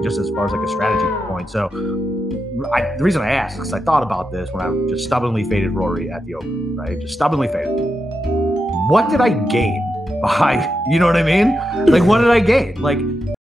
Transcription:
Already playing: upright bass D#2, vibraphone G#3 C4 D#4 G4 A#4
0.34 trombone G3, muted trumpet A#4
0.48 upright bass D2, muted trumpet C5
0.52 trombone A3
0.80 trombone A3, muted trumpet C5
0.93 upright bass A1
1.39 upright bass G1
1.70 vibraphone G3 B3 D#4 F4 A#4
2.17 muted upright bass stroke
2.31 upright bass A#1, vibraphone C5
2.64 vibraphone D5
2.77 upright bass F1, vibraphone C5
3.23 upright bass G1
3.54 vibraphone F3 A#3 C4 A4
3.69 upright bass A1
4.14 upright bass C2
4.18 vibraphone C5
4.48 vibraphone C#5
4.59 upright bass A#1, vibraphone A#3 C4 D#4 G4 C5
5.05 upright bass F1
5.35 vibraphone F3 A3 D#4 F4
5.51 upright bass G1
5.81 vibraphone A#3 C4 D4 A4
5.96 upright bass A#1
6.41 upright bass C2, vibraphone A#3 C4 D4 A4
6.86 upright bass D2
6.91 vibraphone B4
7.18 vibraphone C#5, muted upright bass stroke
7.32 upright bass F2
7.37 vibraphone D5
7.47 upright bass D2
7.62 upright bass B1, vibraphone A#3 C4 D#4 G4 E5
7.78 upright bass C2
7.83 vibraphone D#5
8.11 vibraphone E5
8.24 upright bass D#2, vibraphone A#3 C4 D#4 G4 F5
8.55 vibraphone G5, muted upright bass stroke
8.69 upright bass F2
8.73 vibraphone A5
9.01 vibraphone G3 A3 D4 D#4 C5
9.15 upright bass A2, vibraphone D#5
9.47 vibraphone G5
9.60 upright bass G2
9.65 vibraphone F#5
9.94 vibraphone A4
10.07 upright bass D2, vibraphone D5
10.37 vibraphone G#3 C4 D4 E4 F#5
10.52 upright bass E2, vibraphone G#5
10.85 vibraphone E5
10.97 upright bass B1, vibraphone D5
11.30 vibraphone F#5
11.41 upright bass A1
11.45 vibraphone G5
11.72 vibraphone A3 C4 D#4 G4
11.77 vibraphone D#5
11.86 upright bass G1
11.93 vibraphone C5
12.21 vibraphone A4
12.31 upright bass F#1
12.36 vibraphone A#4
12.76 upright bass F1, vibraphone A#3 C4 D4 F#4
13.21 upright bass G1
13.27 vibraphone D5

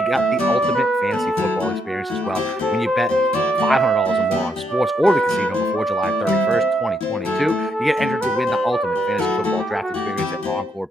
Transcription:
Already playing: muted trumpet E5
0.14 steel-string acoustic guitar A3 E4, muted trumpet E5
0.39 steel-string acoustic guitar G3 B3 D4, muted trumpet D5
0.62 steel-string acoustic guitar B3 D4
0.75 muted trumpet B4
1.11 steel-string acoustic guitar B3 D4, muted trumpet A4
1.37 steel-string acoustic guitar F#3 E4, muted steel-string acoustic guitar stroke
1.60 steel-string acoustic guitar A3 E4, muted trumpet F#4
1.87 muted trumpet F#4
2.10 steel-string acoustic guitar A3 E4
2.23 muted trumpet G4
2.35 steel-string acoustic guitar C4 E4 G4, muted steel-string acoustic guitar stroke
2.59 steel-string acoustic guitar C4 E4 G4, muted trumpet A4
2.86 muted trumpet C5
3.09 steel-string acoustic guitar C4 E4 G4, muted trumpet C5
3.33 steel-string acoustic guitar E3 A3 E4 F#4, muted trumpet D5
3.58 steel-string acoustic guitar A3 F#4
3.71 muted trumpet E5
4.05 steel-string acoustic guitar A3 E4 F#4, muted trumpet E5
4.31 steel-string acoustic guitar B3 D4 G4
4.56 steel-string acoustic guitar D4 G4
4.70 muted trumpet D5
5.03 steel-string acoustic guitar G4, muted trumpet B4
5.08 steel-string acoustic guitar D4
5.29 steel-string acoustic guitar F#3 A3 E4
5.51 steel-string acoustic guitar E4, muted trumpet C5
5.57 steel-string acoustic guitar A3
5.75 muted trumpet D5
6.03 steel-string acoustic guitar A3 E4
6.24 steel-string acoustic guitar G3, muted trumpet E5
6.29 steel-string acoustic guitar C4 E4
6.51 steel-string acoustic guitar C4, muted steel-string acoustic guitar stroke
7.01 steel-string acoustic guitar C4 E4
7.24 steel-string acoustic guitar F#3 A3 E4, muted trumpet A4
7.48 steel-string acoustic guitar A3 E4
7.72 muted trumpet A4
7.97 steel-string acoustic guitar A3, muted steel-string acoustic guitar stroke
8.21 steel-string acoustic guitar G4, muted trumpet B4, muted steel-string acoustic guitar stroke
8.36 muted trumpet C5
8.47 steel-string acoustic guitar D4 G4
8.72 muted trumpet D5
8.84 muted trumpet B4
8.95 steel-string acoustic guitar D4 G4
9.18 steel-string acoustic guitar F#3 A3 E4 F#4, muted trumpet A4
9.44 steel-string acoustic guitar A3 E4 F#4, muted trumpet A4
9.58 muted trumpet G4
9.72 muted trumpet A4
9.82 muted trumpet F#4
9.94 steel-string acoustic guitar A3 E4 F#4, muted trumpet G4
10.17 steel-string acoustic guitar E3 C4 E4 G4
10.43 steel-string acoustic guitar C4 E4 G4

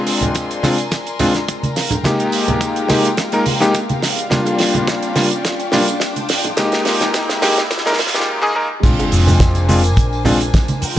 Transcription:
Already playing: electric grand piano G#3 C4 D4 F4, string section A#4 D5 G#5 C6, riser
0.07 open hi-hat, tambourine
0.21 closed hi-hat, tambourine, high bongo, high conga, low conga
0.35 kick, closed hi-hat, tambourine
0.51 closed hi-hat, tambourine
0.63 electric grand piano G#3 C4 D4 F4, snare, open hi-hat, tambourine, high conga
0.78 closed hi-hat, tambourine
0.91 kick, snare, closed hi-hat, tambourine
1.06 closed hi-hat, tambourine
1.19 electric grand piano G#3 C4 D4 F4, open hi-hat, tambourine, high conga, low conga
1.34 snare, closed hi-hat, tambourine, high bongo
1.48 kick, closed hi-hat, tambourine
1.63 closed hi-hat, tambourine, high conga
1.76 string section G#3 F4 F5 G5, snare, open hi-hat, tambourine
1.90 closed hi-hat, tambourine, high bongo, low conga
2.04 electric grand piano G#3 A#3 D#4 G4, kick, snare, closed hi-hat, tambourine, high conga
2.19 closed hi-hat, tambourine
2.32 open hi-hat, tambourine
2.47 closed hi-hat, tambourine, high conga, low conga
2.61 kick, closed hi-hat, tambourine
2.76 closed hi-hat, tambourine
2.88 electric grand piano G#3 A#3 D#4 G4, snare, open hi-hat, tambourine, high conga
3.05 closed hi-hat, tambourine
3.17 kick, snare, closed hi-hat, tambourine
3.32 electric grand piano G#3 A#3 D#4 A#4, closed hi-hat, tambourine
3.46 open hi-hat, tambourine, high conga
3.60 electric grand piano G#3 A#3 D#4 G4, snare, closed hi-hat, tambourine
3.74 kick, closed hi-hat, tambourine, high bongo
3.89 closed hi-hat, tambourine, high conga
4.02 snare, open hi-hat, tambourine
4.18 closed hi-hat, tambourine
4.30 electric grand piano G3 A#3 D4 F4, string section F4 D5 G5, kick, snare, closed hi-hat, tambourine, high conga
4.46 closed hi-hat, tambourine, high bongo
4.59 snare, open hi-hat, tambourine
4.74 closed hi-hat, tambourine, high bongo, high conga, low conga
4.87 kick, snare, closed hi-hat, tambourine
5.03 closed hi-hat, tambourine
5.16 electric grand piano G3 A#3 D4 F4, snare, open hi-hat, tambourine, high conga
5.31 closed hi-hat, tambourine
5.44 kick, snare, closed hi-hat, tambourine
5.60 closed hi-hat, tambourine
5.72 electric grand piano G3 A#3 D4 F4, snare, open hi-hat, tambourine, high conga, low conga
5.88 closed hi-hat, tambourine, high bongo
6.00 kick, snare, closed hi-hat, tambourine
6.16 closed hi-hat, tambourine, high conga
6.29 snare, open hi-hat, tambourine
6.44 closed hi-hat, tambourine, high bongo, low conga
6.57 electric grand piano G#3 A#3 D#4 G4, string section G#3 A#4 D#5, kick, snare, closed hi-hat, tambourine, high conga
6.72 snare, closed hi-hat, tambourine
6.85 snare, open hi-hat, tambourine
7.00 snare, closed hi-hat, tambourine, high conga, low conga
7.14 kick, snare, closed hi-hat, tambourine
7.29 snare, closed hi-hat, tambourine
7.42 electric grand piano G#3 A#3 D#4 G4, snare, open hi-hat, tambourine, high conga
7.58 snare, closed hi-hat, tambourine
7.71 kick, snare, closed hi-hat, tambourine
7.78 snare
7.86 electric grand piano G#3 A#3 D#4 A#4, snare, closed hi-hat, tambourine
7.93 snare
7.98 kick, snare, open hi-hat, tambourine, high conga
8.07 snare
8.14 electric grand piano G#3 A#3 D#4 G4, snare, closed hi-hat, tambourine
8.20 snare
8.42 electric grand piano G#3 A#3 D#4 G#4
8.55 electric grand piano G#3 A#3 D#4 A#4
8.83 fingered electric bass A#1, electric grand piano G#3 C4 D4 F4, string section D4 A#4 C5 G#5, kick, closed hi-hat, crash, tambourine, impact, high conga, shaker
8.99 closed hi-hat, tambourine, high bongo
9.12 fingered electric bass F1, open hi-hat, shaker
9.27 tambourine, high bongo, high conga, low conga, shaker
9.40 kick, snare, closed hi-hat, tambourine, shaker
9.55 closed hi-hat, tambourine
9.68 electric grand piano G#3 C4 D4 F4, open hi-hat, high conga, shaker
9.84 closed hi-hat, tambourine, shaker
9.96 fingered electric bass A#1, kick, closed hi-hat, tambourine, shaker
10.13 tambourine
10.25 electric grand piano G#3 C4 D4 F4, open hi-hat, high conga, low conga, shaker
10.41 closed hi-hat, tambourine, high bongo, shaker
10.54 kick, snare, closed hi-hat, tambourine, shaker
10.68 closed hi-hat, tambourine, high conga
10.82 string section G#3 F4 A#4 G5, muted fingered electric bass stroke, open hi-hat, shaker

